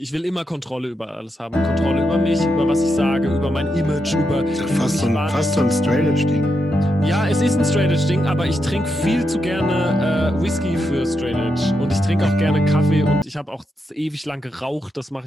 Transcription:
1.53 3.22 E2 medium
1.53 2.38 E3 soft
1.53 2.11 G3 soft
1.53 1.82 D4 soft
1.53 3.23 E4 soft
1.82 2.39 D4 soft
2.12 2.97 G3 soft
2.38 3.22 E3 soft
2.38 3.29 D4 soft
2.97 3.84 G3 soft
3.26 4.95 E2 medium
3.55 4.12 D4 soft
3.84 4.69 G3 soft
4.11 4.95 E3 soft
4.11 5.28 D4 soft
4.70 5.57 G3 soft
4.98 6.71 G2 medium
5.28 5.85 D4 medium
5.57 6.43 B3 soft
5.85 7.57 D3 soft
5.85 7.02 D4 medium
6.43 7.31 B3 soft
6.72 8.45 G2 medium
7.02 7.58 D4 medium
7.31 8.15 B3 soft
7.58 9.02 D3 soft
7.58 8.42 D4 medium
8.17 8.41 B3 soft
8.44 10.14 E2 medium
8.75 9.60 D4 soft
9.02 10.14 E3 soft
9.02 10.74 G4 soft
9.59 10.14 B2 soft
9.59 10.20 D4 soft
9.88 11.62 G3 soft
10.17 11.87 E2 medium
10.47 11.33 D4 soft
10.74 11.86 E3 soft
10.74 13.22 G4 soft
11.33 11.87 B2 soft
11.33 12.19 D4 soft
11.62 13.22 G3 soft
11.90 13.05 G2 medium
12.19 12.48 D4 medium
12.48 13.22 D3 medium
12.48 13.05 D4 soft
13.05 13.22 D2 medium
13.05 13.22 D4 medium

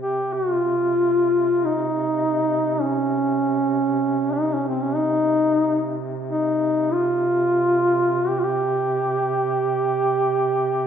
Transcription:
0.00 10.87 C3 soft
0.00 0.35 G4 medium
0.33 0.52 F#4 medium
0.52 1.66 F4 medium
1.65 2.83 D#4 medium
2.81 4.34 C#4 medium
4.33 4.55 D#4 medium
4.54 4.67 C#4 medium
4.68 4.83 C4 medium
4.81 4.97 C#4 medium
4.96 5.97 D#4 medium
6.29 6.94 D#4 medium
6.92 8.29 F4 medium
8.28 8.41 G4 medium
8.39 8.45 F4 medium
8.44 10.87 G4 medium

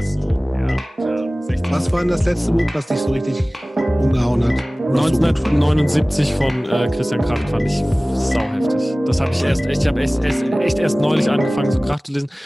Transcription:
0.00 0.29 G1 medium
0.21 shaker medium
0.30 0.77 C2 loud
0.30 kick loud
0.69 claves medium
0.69 shaker medium
0.78 finger snap loud
0.98 2.18 A#3 medium
0.98 2.20 D#4 medium
1.06 2.22 C5 medium
1.17 shaker soft
1.49 1.96 F2 medium
1.49 kick loud
1.49 shaker soft
1.64 finger snap loud
1.64 shaker medium
1.88 kick loud
1.88 shaker soft
1.97 2.19 G1 medium
1.97 claves soft
2.12 shaker medium
2.21 2.67 A#1 loud
2.21 kick loud
2.59 claves medium
2.59 shaker medium
2.68 finger snap loud
2.84 shaker soft
2.90 3.37 G#3 medium
2.90 3.37 D4 medium
2.90 3.38 G4 medium
2.90 3.39 C5 medium
3.07 kick medium
3.07 shaker soft
3.40 kick loud
3.40 shaker soft
3.55 finger snap loud
3.55 shaker medium
3.77 4.09 G#3 medium
3.77 4.10 D4 medium
3.77 4.11 G4 medium
3.77 4.11 C5 loud
3.77 claves soft
3.77 shaker soft
3.88 4.10 D2 loud
4.02 shaker medium
4.11 4.58 C2 loud
4.11 6.02 C4 medium
4.11 kick loud
4.50 claves medium
4.50 shaker medium
4.59 6.00 G4 medium
4.59 finger snap medium
4.79 5.99 A#3 medium
4.79 6.01 A#4 medium
4.79 6.79 D5 medium
4.83 6.01 D#4 medium
4.83 6.03 C5 medium
4.98 6.01 D#5 medium
4.98 shaker soft
5.06 5.56 C2 medium
5.30 kick loud
5.30 shaker soft
5.45 finger snap loud
5.45 shaker medium
5.54 6.01 F2 loud
5.69 kick loud
5.69 shaker soft
5.78 claves soft
5.93 shaker medium
6.01 6.48 G1 loud
6.01 7.92 G4 medium
6.01 kick loud
6.41 claves medium
6.41 shaker soft
6.50 7.92 D4 medium
6.50 finger snap medium
6.65 shaker soft
6.69 7.18 G#3 medium
6.69 8.70 F5 medium
6.74 7.19 F4 medium
6.74 7.20 B4 medium
6.88 7.92 G#4 medium
6.88 7.93 B4 medium
6.88 kick medium
6.88 shaker soft
7.19 7.43 D2 medium
7.19 7.29 G#3 medium
7.19 7.30 F4 medium
7.19 7.31 B4 medium
7.19 kick loud
7.19 shaker soft
7.36 finger snap loud
7.36 shaker medium
7.44 7.91 G1 medium
7.60 claves soft
7.60 shaker soft
7.84 shaker medium
7.92 8.39 C2 loud
7.92 10.60 C4 medium
7.92 kick loud
8.17 10.59 A#4 medium
8.21 11.93 G4 medium
8.31 claves medium
8.31 shaker medium
8.40 finger snap medium
8.60 9.80 A#3 medium
8.60 9.82 D#4 medium
8.68 9.84 C5 medium
8.78 11.93 D5 medium
8.78 9.83 D#5 medium
8.78 shaker soft
9.11 9.58 F2 medium
9.11 kick loud
9.11 shaker soft
9.26 finger snap loud
9.26 shaker medium
9.50 kick loud
9.50 shaker soft
9.59 9.81 G1 medium
9.59 claves soft
9.74 shaker medium
9.83 10.29 A#1 loud
9.83 11.93 A#3 medium
9.83 kick loud
9.95 11.93 F4 medium
10.21 11.73 G#3 medium
10.21 shaker medium
10.30 finger snap loud
10.45 shaker soft
10.52 10.99 G#3 medium
10.52 10.99 D4 medium
10.52 11.00 G4 medium
10.52 11.01 C5 medium
10.69 11.93 C5 medium
10.69 kick medium
10.69 shaker medium
11.02 shaker soft
11.17 finger snap loud
11.17 shaker medium
11.39 11.71 G#3 medium
11.39 11.72 D4 medium
11.39 11.72 G4 medium
11.39 11.73 C5 loud
11.39 claves soft
11.39 shaker soft
11.65 shaker medium
11.73 11.93 C2 loud
11.73 11.93 C4 medium
11.73 kick loud

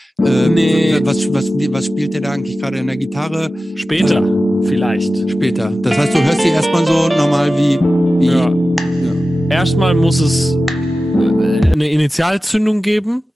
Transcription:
0.19 3.96 G3 medium
0.19 3.97 A#3 medium
0.19 3.97 D4 medium
0.19 3.98 F4 medium
0.23 3.98 A4 medium
4.00 7.77 G3 medium
4.00 7.78 A#3 medium
4.00 7.78 D4 medium
4.00 7.79 F4 medium
4.04 7.79 A4 medium
5.91 6.14 A3 medium
5.91 6.14 F4 medium
6.15 6.38 A#3 medium
6.15 6.38 G4 medium
6.39 6.62 C4 medium
6.39 6.61 A4 medium
6.63 6.86 D4 medium
6.63 6.85 A#4 medium
6.87 7.09 E4 medium
6.87 7.09 C5 medium
7.11 7.79 F4 medium
7.11 7.78 D5 medium
7.80 11.12 F2 medium
7.80 11.12 C3 medium
7.80 11.10 F3 medium
7.80 11.11 C4 medium
7.80 11.11 D4 medium
7.80 11.12 E4 medium
7.80 11.12 A4 medium
7.85 11.13 A4 medium
8.78 finger snap loud
10.68 finger snap loud
11.14 11.74 A2 medium
11.14 11.74 G3 medium
11.14 11.74 A3 medium
11.14 11.74 C4 medium
11.14 11.74 E4 medium
11.14 11.74 A4 medium
11.18 11.74 A4 medium
11.63 kick medium

